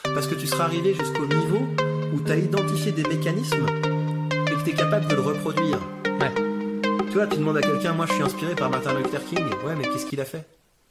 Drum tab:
SD |----------------|----------------|----r--r----r-r-|----r--r-r-rr---|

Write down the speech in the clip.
Parce que tu seras arrivé jusqu'au niveau où tu as identifié des mécanismes et que tu es capable de le reproduire. Ouais. Tu vois, tu demandes à quelqu'un, moi je suis inspiré par Martin Luther King. Ouais, mais qu'est-ce qu'il a fait?